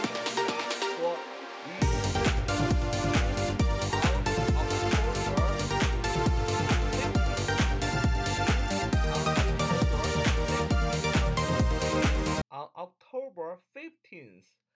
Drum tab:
CC |----------------|x---------------|----------------|----------------|
HH |xxoxxxox--------|xxoxxxoxxxoxxxox|xxoxxxoxxxoxxxox|xxoxxxoxxxoxxxox|
CP |----------------|----x-------x---|----x-------x---|----x-------x---|
SD |oooooooo--------|----------------|----------------|----------------|
T2 |---o------------|----o--oo--o----|----o--o--------|----o--oo--o----|
BD |o---o-----------|o---o---o---o---|o---o---o---o---|o---o---o---o---|

CC |----------------|----------------|----------------|
HH |xxoxxxo-xxoxxxox|xxoxxxoxxxoxxxox|xxo-xxoxxxoxxxox|
CP |----x-------x---|----x-------x---|----x-------x---|
SD |----------------|----------------|----------------|
T2 |----o--o--------|----o--oo--o----|----o--o--------|
BD |o---o---o---o---|o---o---o---o---|o---o---o---o---|